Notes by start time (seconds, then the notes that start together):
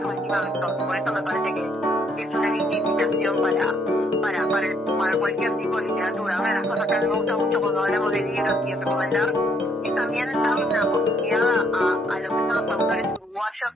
0.04 C3 G5
0.17 F#5
0.29 C4 D#4 G4 D5
0.43 D#5
0.54 C3 C5
0.68 D5
0.78 C4 D#4 G4 D#5
0.95 C5
1.06 D3
1.31 A3 D4 F#4
1.56 A2
1.82 A3 D4 F#4
2.08 D3
2.33 A3 D4 F#4
2.59 A2 D5
2.73 D#5
2.84 A3 D4 F#4 D5
2.99 A#4
3.09 D3 A4
3.25 C5
3.34 A3 D4 F#4 A#4 C5
3.51 A#4
3.61 A2 A4
3.86 A3 D4 F#4
4.12 D3 A4
4.37 A3 D4 F#4
4.43 D#5
4.50 D5
4.62 A2
4.86 A3 D4 F#4 C5
5.13 D3 A#4
5.26 A4
5.38 A3 D4 F#4 G4
5.63 A2 F#4
5.88 A3 D4 F#4 A4
6.14 G3
6.38 A#3 D4 G4
6.64 D3 D5
6.77 D#5
6.88 A#3 D4 G4 D5
7.02 A#4
7.14 G3 A4
7.27 C5
7.38 A#3 D4 G4 A#4
7.52 A#4
7.62 D3 A4
7.87 A#3 D4 F#4 G4
8.06 A4
8.12 C3 G4
8.37 C4 D#4 G4
8.49 D5
8.62 C3
8.85 C4 D#4 G4 C5
9.10 D3 A#4
9.23 A4
9.34 A3 D4 F#4 A#4
9.60 A2 C5
9.85 A3 D4 F#4 D5
10.09 D3
10.33 A3 D4 F#4
10.57 A2 D5
10.71 D#5
10.82 A3 D4 F#4 D5
10.94 A#4
11.07 D3 A4
11.19 C5
11.31 A3 D4 F#4 A#4
11.42 A#4
11.55 A2 A4
11.80 A3 D4 F#4
12.04 D3
12.30 A3 D4 F#4
12.54 A2 D#5
12.68 C5
12.78 A3 D4 A4 D5
12.91 F#5
13.03 D3 G5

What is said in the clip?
subestima al lector. Por eso me parece que, es una linda invitación para para para, cualquier tipo de literatura. Una de las cosas que a mí me gusta mucho cuando hablamos de libros y de recomendar es también darle una oportunidad a, a, a lo que son los autores uruguayos